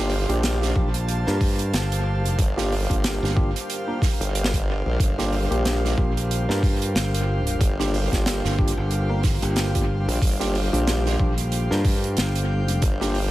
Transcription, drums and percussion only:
0.10 open hi-hat medium
0.30 closed hi-hat medium
0.43 snare loud
0.43 closed hi-hat medium
0.62 snare medium
0.76 kick loud
0.94 closed hi-hat medium
1.08 closed hi-hat medium
1.27 snare soft
1.41 kick loud
1.41 open hi-hat medium
1.59 closed hi-hat medium
1.74 snare loud
1.74 closed hi-hat medium
1.92 closed hi-hat medium
2.25 closed hi-hat medium
2.39 kick loud
2.39 closed hi-hat medium
2.58 snare medium
2.72 open hi-hat medium
2.90 kick medium
2.90 closed hi-hat medium
3.04 snare loud
3.04 closed hi-hat medium
3.24 snare soft
3.37 kick loud
3.56 closed hi-hat medium
3.70 closed hi-hat medium
4.02 kick loud
4.02 snare medium
4.02 open hi-hat medium
4.21 closed hi-hat medium
4.35 closed hi-hat medium
4.44 snare loud
4.53 kick medium
4.53 closed hi-hat medium
5.00 kick loud
5.00 closed hi-hat medium
5.19 snare soft
5.33 open hi-hat medium
5.52 closed hi-hat medium
5.65 snare loud
5.65 closed hi-hat medium
5.85 snare soft
5.98 kick loud
6.17 closed hi-hat medium
6.31 closed hi-hat medium
6.50 snare soft
6.63 kick loud
6.63 open hi-hat medium
6.82 closed hi-hat medium
6.96 snare loud
6.96 closed hi-hat medium
7.14 closed hi-hat medium
7.47 closed hi-hat medium
7.61 kick loud
7.61 closed hi-hat medium
7.80 snare medium
7.94 open hi-hat medium
8.12 kick medium
8.12 snare soft
8.12 closed hi-hat medium
8.26 snare loud
8.26 closed hi-hat medium
8.45 snare medium
8.59 kick loud
8.68 closed hi-hat medium
8.91 closed hi-hat medium
9.23 kick loud
9.23 snare medium
9.23 open hi-hat medium
9.42 closed hi-hat medium
9.56 snare loud
9.56 closed hi-hat medium
9.75 kick medium
9.75 closed hi-hat medium
10.09 closed hi-hat medium
10.11 closed hi-hat soft
10.13 closed hi-hat soft
10.15 closed hi-hat soft
10.17 closed hi-hat soft
10.19 closed hi-hat soft
10.21 kick loud
10.21 closed hi-hat soft
10.21 closed hi-hat medium
10.27 closed hi-hat medium
10.32 closed hi-hat medium
10.36 closed hi-hat soft
10.40 snare soft
10.40 closed hi-hat soft
10.45 closed hi-hat soft
10.48 closed hi-hat soft
10.52 closed hi-hat soft
10.52 open hi-hat medium
10.74 closed hi-hat medium
10.87 snare loud
10.87 closed hi-hat medium
11.06 snare medium
11.20 kick loud
11.38 closed hi-hat medium
11.52 closed hi-hat medium
11.71 snare soft
11.85 kick loud
11.85 open hi-hat medium
12.04 closed hi-hat medium
12.17 snare loud
12.17 closed hi-hat medium
12.35 closed hi-hat medium
12.68 closed hi-hat medium
12.82 kick loud
12.82 closed hi-hat medium
13.01 snare medium
13.15 open hi-hat medium

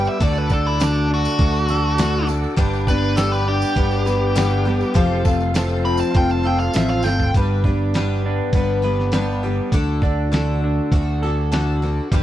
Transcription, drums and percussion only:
0.05 tambourine soft
0.20 kick loud
0.20 closed hi-hat medium
0.35 tambourine soft
0.50 kick medium
0.50 tambourine medium
0.80 snare loud
0.80 closed hi-hat medium
0.80 tambourine medium
0.95 tambourine soft
1.25 tambourine medium
1.39 kick loud
1.39 closed hi-hat medium
1.55 tambourine soft
1.69 tambourine medium
1.98 snare medium
1.98 closed hi-hat medium
1.98 tambourine medium
2.13 tambourine soft
2.29 tambourine medium
2.44 tambourine soft
2.57 kick loud
2.57 closed hi-hat medium
2.73 tambourine soft
2.87 kick medium
2.87 tambourine medium
3.17 snare loud
3.17 closed hi-hat medium
3.17 tambourine medium
3.33 tambourine soft
3.62 tambourine medium
3.76 kick medium
3.76 closed hi-hat medium
3.91 tambourine soft
4.07 tambourine medium
4.36 snare loud
4.36 closed hi-hat medium
4.36 tambourine medium
4.51 tambourine soft
4.81 tambourine soft
4.95 kick loud
4.95 closed hi-hat medium
5.25 kick medium
5.25 tambourine medium
5.40 tambourine soft
5.55 snare loud
5.55 closed hi-hat medium
5.55 tambourine medium
5.69 tambourine soft
5.85 tambourine soft
5.97 tambourine medium
6.14 kick loud
6.14 closed hi-hat medium
6.30 tambourine soft
6.60 tambourine soft
6.73 snare loud
6.73 closed hi-hat medium
6.73 tambourine medium
6.88 tambourine soft
7.03 snare medium
7.03 tambourine medium
7.20 floor tom medium
7.20 tambourine soft
7.34 kick medium
7.34 closed hi-hat medium
7.64 kick medium
7.94 snare medium
7.94 closed hi-hat medium
8.53 kick medium
8.53 closed hi-hat medium
8.99 snare soft
9.12 snare medium
9.12 closed hi-hat medium
9.72 kick loud
9.72 closed hi-hat medium
10.02 kick medium
10.33 snare loud
10.33 closed hi-hat medium
10.92 kick medium
10.92 closed hi-hat medium
11.52 snare loud
11.52 closed hi-hat medium
12.12 kick loud
12.12 closed hi-hat medium

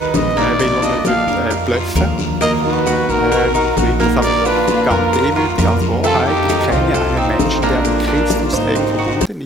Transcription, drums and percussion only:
0.14 high bongo soft
0.14 low bongo medium
0.14 high conga medium
0.14 short guiro medium
0.14 maracas medium
0.36 high bongo soft
0.36 short guiro medium
0.36 maracas soft
0.59 high bongo medium
0.59 high conga soft
0.59 long guiro medium
0.59 maracas medium
0.82 high bongo soft
0.82 high conga soft
0.82 maracas medium
1.05 high bongo medium
1.05 high conga medium
1.05 short guiro medium
1.05 maracas medium
1.27 high conga soft
1.27 short guiro medium
1.27 maracas soft
1.50 high bongo medium
1.50 high conga soft
1.50 long guiro medium
1.50 maracas medium
1.73 high bongo soft
1.73 high conga soft
1.95 high bongo soft
1.95 low bongo medium
1.95 high conga medium
1.95 short guiro medium
1.95 maracas medium
2.18 high bongo soft
2.18 high conga medium
2.18 short guiro medium
2.18 maracas soft
2.41 high bongo medium
2.41 high conga soft
2.41 long guiro medium
2.41 maracas medium
2.64 high bongo soft
2.64 high conga soft
2.86 high bongo soft
2.86 high conga medium
2.86 short guiro medium
2.86 maracas medium
3.09 high conga soft
3.09 short guiro medium
3.09 maracas soft
3.32 high bongo medium
3.32 high conga soft
3.32 long guiro medium
3.32 maracas medium
3.54 high bongo soft
3.54 high conga soft
3.54 maracas medium
3.77 high bongo soft
3.77 low bongo medium
3.77 high conga medium
3.77 short guiro medium
3.77 maracas medium
3.99 high bongo soft
3.99 high conga medium
3.99 short guiro medium
3.99 maracas soft
4.22 high bongo medium
4.22 high conga soft
4.22 long guiro medium
4.22 maracas medium
4.45 high bongo soft
4.45 high conga soft
4.45 maracas medium
4.68 high bongo medium
4.68 high conga medium
4.68 short guiro medium
4.68 maracas medium
4.90 high conga soft
4.90 short guiro medium
4.90 maracas soft
5.13 high bongo medium
5.13 high conga soft
5.13 long guiro medium
5.13 maracas medium
5.36 high bongo soft
5.36 high conga soft
5.58 high bongo soft
5.58 low bongo medium
5.58 high conga medium
5.58 short guiro medium
5.58 maracas medium
5.81 high bongo soft
5.81 high conga medium
5.81 short guiro medium
5.81 maracas soft
6.03 high bongo medium
6.03 high conga soft
6.03 long guiro medium
6.03 maracas medium
6.26 high bongo soft
6.26 high conga soft
6.49 high bongo medium
6.49 high conga medium
6.49 short guiro medium
6.49 maracas medium
6.72 high conga soft
6.72 short guiro medium
6.72 maracas soft
6.94 high bongo medium
6.94 high conga soft
6.94 long guiro medium
6.94 maracas medium
7.17 high bongo soft
7.17 high conga soft
7.39 high bongo soft
7.39 low bongo medium
7.39 high conga medium
7.39 short guiro medium
7.39 maracas medium
7.62 high bongo soft
7.62 short guiro medium
7.62 maracas soft
7.85 high bongo medium
7.85 high conga soft
7.85 long guiro medium
7.85 maracas medium
8.08 high bongo soft
8.08 high conga soft
8.30 high bongo medium
8.30 high conga medium
8.30 short guiro medium
8.30 maracas medium
8.53 high conga soft
8.53 short guiro medium
8.53 maracas soft
8.75 high bongo medium
8.75 high conga soft
8.75 long guiro medium
8.75 maracas medium
8.98 high bongo soft
8.98 high conga soft
9.21 high bongo medium
9.21 high conga medium
9.21 short guiro medium
9.21 maracas medium

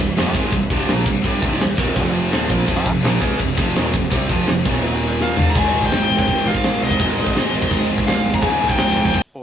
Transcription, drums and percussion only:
0.17 snare loud
0.17 china medium
0.35 kick loud
0.52 kick medium
0.52 china medium
0.70 kick loud
0.88 snare loud
0.88 china medium
1.06 kick loud
1.24 kick loud
1.24 china medium
1.42 kick loud
1.60 snare loud
1.60 china medium
1.78 kick loud
1.96 kick loud
1.96 china medium
2.32 snare loud
2.32 china medium
2.50 kick loud
2.68 kick loud
2.68 china medium
2.86 kick medium
3.04 snare loud
3.04 china medium
3.22 kick loud
3.40 kick loud
3.40 china medium
3.58 kick loud
3.75 snare loud
3.75 china medium
3.94 kick medium
4.12 kick loud
4.12 china medium
4.29 kick loud
4.47 snare loud
4.47 china medium
4.66 kick loud
4.84 china medium
5.21 snare medium
5.37 floor tom loud
5.55 kick loud
5.55 crash loud
5.55 china medium
5.82 kick medium
5.91 snare loud
5.91 china medium
6.19 kick medium
6.28 kick loud
6.28 china medium
6.55 kick medium
6.63 snare loud
6.63 china medium
6.91 kick medium
7.00 kick loud
7.00 china medium
7.26 kick medium
7.36 snare loud
7.36 china medium
7.62 kick medium
7.71 kick loud
7.71 china medium
7.98 kick medium
8.07 snare loud
8.07 china medium
8.34 kick loud
8.42 kick loud
8.42 china medium
8.69 kick medium
8.78 snare loud
8.78 china medium
9.05 kick medium
9.14 kick medium
9.14 china medium

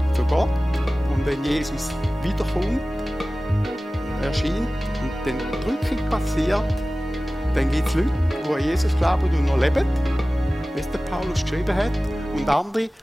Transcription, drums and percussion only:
0.15 closed hi-hat soft
0.29 closed hi-hat soft
0.74 closed hi-hat soft
0.87 cross-stick medium
0.87 closed hi-hat medium
1.16 kick loud
1.32 closed hi-hat soft
1.45 closed hi-hat soft
1.61 closed hi-hat soft
1.90 closed hi-hat soft
2.04 kick loud
2.04 closed hi-hat medium
2.48 closed hi-hat soft
2.62 closed hi-hat soft
3.06 closed hi-hat soft
3.20 cross-stick medium
3.20 closed hi-hat soft
3.49 kick loud
3.65 closed hi-hat soft
3.78 closed hi-hat medium
3.94 kick medium
3.94 closed hi-hat soft
4.23 closed hi-hat soft
4.37 kick loud
4.37 closed hi-hat soft
4.81 closed hi-hat soft
4.95 closed hi-hat soft
5.39 closed hi-hat soft
5.53 cross-stick medium
5.53 closed hi-hat soft
5.69 closed hi-hat soft
5.82 kick loud
5.98 closed hi-hat soft
6.11 closed hi-hat medium
6.27 closed hi-hat soft
6.56 closed hi-hat soft
6.70 kick loud
6.70 closed hi-hat soft
7.14 closed hi-hat soft
7.28 closed hi-hat soft
7.73 closed hi-hat soft
7.86 cross-stick medium
7.86 closed hi-hat soft
8.15 kick loud
8.31 closed hi-hat soft
8.44 closed hi-hat soft
8.60 kick medium
8.60 closed hi-hat soft
8.89 closed hi-hat soft
9.03 kick loud
9.03 closed hi-hat soft
9.47 closed hi-hat soft
9.61 closed hi-hat soft
10.05 closed hi-hat soft
10.19 cross-stick medium
10.19 closed hi-hat soft
10.48 kick loud
10.64 closed hi-hat soft
10.78 closed hi-hat soft
10.93 closed hi-hat soft
11.22 closed hi-hat soft
11.36 kick loud
11.36 closed hi-hat soft
11.80 closed hi-hat soft
11.94 closed hi-hat soft
12.38 closed hi-hat soft

